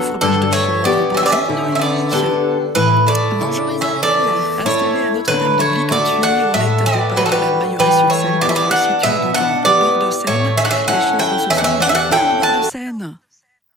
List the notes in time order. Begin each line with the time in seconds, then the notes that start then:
0.21 G2 D3 A4
0.52 A3 C#5
0.84 B3 D4 G4 D5
1.14 C#4 E5
1.23 B3 D5
1.30 C#4 E5
1.49 D3
1.72 C#4 E5
1.79 B3 D5
2.11 D3 B3 D4 G4 A4
2.75 A2 E3 B4
3.07 A3 D5
3.39 C#3 A3 E4
3.81 C#4 E5
4.02 E2 A3 D5
4.65 A3 C#4 E4 C#5
5.28 D3 F#3 B4
5.59 A3 C#5
5.91 A3 D4 F#4 D5
6.23 D4 F#5
6.54 A2 A3 E5
6.86 B3 D5
7.16 F#3 A3 D4 F#4 B4
7.26 F#3 A4
7.32 G3 B4
7.79 E3 G3 B4
8.10 A3 C#5
8.41 B3 E4 G4 D5
8.49 C#4 E5
8.55 B3 D5
8.71 D4 F#5
9.03 B2 B3 E5
9.34 D4 F#5
9.65 B3 E4 G4 D5
10.27 A2 A3 C#5
10.57 C#4 E5
10.65 D4 F#5
10.71 C#4 E5
10.88 C#4 E4 A4 F#5
11.19 E4 G5
11.50 E2 C#4 E5
11.57 D4 F#5
11.64 C#4 E5
11.80 D4 F#5
11.87 C#4 E5
11.95 D4 F#5
12.10 C#4 E4 A4 G5
12.42 F#4 A5